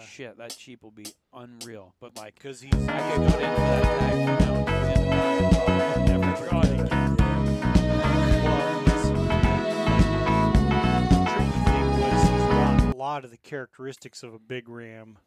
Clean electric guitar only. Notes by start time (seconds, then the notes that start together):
2.73 muted clean electric guitar stroke
2.88 E3 B3 D#4
3.00 E3 B3 D#4
3.16 muted clean electric guitar stroke
3.28 muted clean electric guitar stroke
3.43 E3 B3 D#4
3.54 E3 B3 D#4
3.70 muted clean electric guitar stroke
3.82 E3 B3 D#4
3.98 muted clean electric guitar stroke
4.11 muted clean electric guitar stroke
4.27 E3 B3 D#4
4.55 muted clean electric guitar stroke
4.67 B3 E4 A4
4.83 muted clean electric guitar stroke
4.95 muted clean electric guitar stroke
5.12 B3 E4 A4
5.23 B3 E4 A4
5.40 muted clean electric guitar stroke
5.52 muted clean electric guitar stroke
5.68 B3 E4 A4
5.79 B3 E4 A4
5.95 muted clean electric guitar stroke
6.07 muted clean electric guitar stroke
6.23 B3 E4 A4
6.35 muted clean electric guitar stroke
6.50 muted clean electric guitar stroke
6.79 muted clean electric guitar stroke
6.91 E3 B3 D#4
7.07 muted clean electric guitar stroke
7.19 E3 B3 D#4
7.36 muted clean electric guitar stroke
7.48 muted clean electric guitar stroke
7.62 E3 B3 D#4
7.75 muted clean electric guitar stroke
7.91 muted clean electric guitar stroke
8.04 E3 B3 D#4
8.18 muted clean electric guitar stroke
8.31 muted clean electric guitar stroke
8.46 E3 B3 D#4
8.58 E3 B3 D#4
8.75 muted clean electric guitar stroke
8.86 E3 B3 D#4
9.03 muted clean electric guitar stroke
9.14 muted clean electric guitar stroke
9.30 B3 E4 A4
9.44 B3 E4 A4
9.58 muted clean electric guitar stroke
9.72 muted clean electric guitar stroke
9.87 B3 E4 A4
9.99 muted clean electric guitar stroke
10.14 muted clean electric guitar stroke
10.26 B3 E4 A4
10.43 muted clean electric guitar stroke
10.55 muted clean electric guitar stroke
10.71 B3 E4 A4
10.82 B3 E4 A4
10.98 muted clean electric guitar stroke
11.10 muted clean electric guitar stroke
11.26 B3 E4 A4
11.38 muted clean electric guitar stroke
11.54 muted clean electric guitar stroke
11.66 E3 B3 D#4
11.83 muted clean electric guitar stroke
11.96 muted clean electric guitar stroke
12.12 E3 B3 D#4
12.23 muted clean electric guitar stroke
12.39 muted clean electric guitar stroke
12.50 E3 B3 D#4
12.66 muted clean electric guitar stroke
12.78 muted clean electric guitar stroke